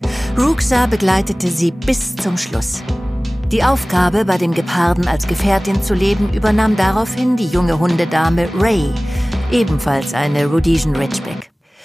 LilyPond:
<<
  \new Staff \with { instrumentName = "Synth drone" } { \time 4/4 \key a \minor \tempo 4 = 84 b1~ | b1~ | b1~ | b1 | }
  \new Staff \with { instrumentName = "Reed electric piano" } { \clef bass \time 4/4 \key a \minor <c g a b>4. <c g a b>2~ <c g a b>8 | <c g a b>4. <c g a b>2~ <c g a b>8 | <c g a b>4. <c g a b>2~ <c g a b>8 | <c g a b>4. <c g a b>4.~ <c g a b>16 <c g a b>8. | }
  \new Staff \with { instrumentName = "808-style bass" } { \clef bass \time 4/4 \key a \minor a,,4 c,16 r4 r16 e,,16 r4 r16 | a,,4 c,16 r4. r16 a,,8 a,,16 r16 | a,,4 c,16 r4 r16 e,,16 r4 r16 | a,,4 c,16 r4. e,,16 e,,16 r8. | }
  \new DrumStaff \with { instrumentName = "Drums" } \drummode { \time 4/4 <hh bd>16 sn16 <hh sn>16 bd16 <hh sn>16 sn16 <hh bd>8 hh8 hh16 hh16 <hh sn>8 <hh bd>16 sn16 | <hh bd>8 hh16 bd16 <hh sn>16 sn16 <hh bd>8 hh16 sn16 hh16 bd16 hh16 sn16 <hh sn>16 sn16 | <hh bd>16 sn16 <hh sn>16 bd16 <hh sn>16 sn16 <hh bd>8 hh8 hh16 hh16 <hh sn>8 <hh bd>16 sn16 | <hh bd>8 hh16 bd16 <hh sn>16 sn16 <hh bd>8 hh16 sn16 hh16 bd16 hh16 sn16 <hh sn>16 sn16 | }
>>